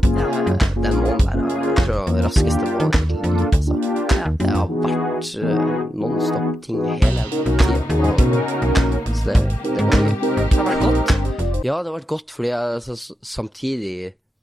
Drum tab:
CC |----------------|----------------|----------------|x---------------|
HH |xxxx--xxx-xx-xxx|x-xx--xxx-xx--xx|----------------|-xxx-xxxxxxx-xxx|
CP |----x-------x---|----x-------x---|----------------|----x-------x---|
SD |----o-------o---|----o-------o---|----------------|----o-------o---|
BD |o---o---o---o---|o---o---o---o---|----------------|o---o---o---o---|

CC |----------------|
HH |xxxx-xxxxxxx-xxx|
CP |----x-------x---|
SD |----o-------o---|
BD |o---o---o---o---|